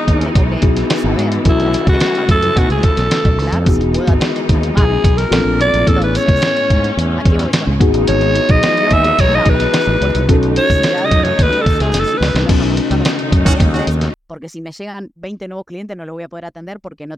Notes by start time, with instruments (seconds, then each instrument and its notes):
Already playing: string section E3 G#3 D#4, tine electric piano B3 D#4 F#4 G#4, alto saxophone D#4
0.08 fretless electric bass D#2, kick, closed hi-hat
0.21 closed hi-hat
0.35 fretless electric bass B1, kick, closed hi-hat
0.61 fretless electric bass B1, tine electric piano B3 D#4 F#4 G#4, kick, closed hi-hat
0.77 snare, closed hi-hat
0.90 snare, closed hi-hat
1.04 fretless electric bass G#1
1.17 fretless electric bass G#2, closed hi-hat
1.32 closed hi-hat
1.44 fretless electric bass B1, string section C#3 A3, tine electric piano C#4 E4 F#4 A4, kick, closed hi-hat
1.49 alto saxophone E4
1.60 closed hi-hat
1.74 closed hi-hat
1.87 fretless electric bass C#2, alto saxophone F#4, kick, closed hi-hat
2.00 snare, closed hi-hat
2.15 closed hi-hat
2.29 fretless electric bass F#2, alto saxophone A4, kick, closed hi-hat
2.43 closed hi-hat
2.57 fretless electric bass B2, alto saxophone F#4, kick, closed hi-hat
2.69 fretless electric bass C#2, alto saxophone G#4, closed hi-hat
2.83 alto saxophone A4, kick, closed hi-hat
2.97 fretless electric bass B1, snare, closed hi-hat
3.11 snare, closed hi-hat
3.25 fretless electric bass B1, kick, closed hi-hat
3.38 fretless electric bass C#2, open hi-hat
3.52 fretless electric bass F2, closed hi-hat
3.65 fretless electric bass E1, string section E3 G#3 D#4, tine electric piano B3 D#4 F#4 G#4, kick, closed hi-hat
3.81 closed hi-hat
3.94 closed hi-hat
4.07 fretless electric bass G#1, kick, closed hi-hat
4.21 snare, closed hi-hat
4.36 closed hi-hat
4.49 fretless electric bass D#2, kick, closed hi-hat
4.63 closed hi-hat
4.77 fretless electric bass B1, alto saxophone G#4, kick, closed hi-hat
5.04 fretless electric bass B1, kick, closed hi-hat
5.18 alto saxophone A#4, snare, closed hi-hat
5.31 fretless electric bass A#1, string section A#2 A3 D4, tine electric piano C4 D4 F4 A4, snare, closed hi-hat
5.45 fretless electric bass A#1
5.60 fretless electric bass B1, alto saxophone D5, closed hi-hat
5.74 fretless electric bass A#1, closed hi-hat
5.85 fretless electric bass A1, string section A2 G#3 C#4, tine electric piano B3 C#4 E4 G#4, alto saxophone A4, kick, closed hi-hat
6.02 alto saxophone B4, closed hi-hat
6.15 alto saxophone C#5, closed hi-hat
6.28 fretless electric bass C#2, kick, closed hi-hat
6.42 snare, closed hi-hat
6.57 closed hi-hat
6.70 fretless electric bass G#2, kick, closed hi-hat
6.84 closed hi-hat
6.97 fretless electric bass E2, closed hi-hat
7.25 fretless electric bass E2, kick, closed hi-hat
7.39 snare, closed hi-hat
7.53 snare, closed hi-hat
7.67 fretless electric bass C#2
7.79 fretless electric bass G#1, string section E3 D#4, tine electric piano B3 D#4 F#4 G#4, kick, closed hi-hat
7.94 fretless electric bass A1, closed hi-hat
8.07 fretless electric bass G#1, alto saxophone C#5, closed hi-hat
8.21 closed hi-hat
8.35 closed hi-hat
8.49 fretless electric bass B1, alto saxophone D#5, kick, closed hi-hat
8.63 snare, closed hi-hat
8.77 closed hi-hat
8.91 fretless electric bass D#2, alto saxophone E5, kick, closed hi-hat
9.04 closed hi-hat
9.19 fretless electric bass B1, alto saxophone C#5, kick, closed hi-hat
9.35 alto saxophone D#5
9.46 fretless electric bass B1, tine electric piano B3 D#4 F#4 G#4, alto saxophone B4, kick, closed hi-hat
9.60 snare, closed hi-hat
9.74 snare, closed hi-hat
9.87 fretless electric bass A1
10.01 fretless electric bass C#2, closed hi-hat
10.15 fretless electric bass C2, closed hi-hat
10.28 fretless electric bass B1, string section C#3 A3 D#4, tine electric piano C#4 D#4 F#4 A4, kick, closed hi-hat
10.43 closed hi-hat
10.56 alto saxophone C#5, closed hi-hat
10.70 fretless electric bass C#2, kick, closed hi-hat
10.83 snare, closed hi-hat
10.98 closed hi-hat
11.05 alto saxophone D#5
11.11 fretless electric bass F#2, kick, closed hi-hat
11.23 alto saxophone C#5, closed hi-hat
11.39 fretless electric bass D#2, alto saxophone B4, kick, closed hi-hat
11.53 closed hi-hat
11.62 alto saxophone A4
11.66 fretless electric bass D#2, kick, closed hi-hat
11.80 fretless electric bass C#2, alto saxophone G#4, snare, closed hi-hat
11.93 fretless electric bass F#1, snare, closed hi-hat
11.99 alto saxophone A4
12.08 closed hi-hat
12.18 fretless electric bass C#2, alto saxophone B4
12.23 snare, open hi-hat
12.35 fretless electric bass C2, snare, closed hi-hat
12.47 fretless electric bass B1, string section C#3 A3 D#4, tine electric piano C#4 D#4 F#4 A4, kick, closed hi-hat, crash
12.63 closed hi-hat
12.77 closed hi-hat
12.91 fretless electric bass C#2, closed hi-hat
13.05 snare, closed hi-hat
13.19 closed hi-hat
13.32 fretless electric bass F#2, kick, closed hi-hat
13.45 horn section D#3 C#4 F#4, kick, snare, closed hi-hat
13.60 fretless electric bass D#2, kick, closed hi-hat
13.73 horn section D#3 C#4 F#4, closed hi-hat
13.87 fretless electric bass D#2, closed hi-hat
14.01 snare, closed hi-hat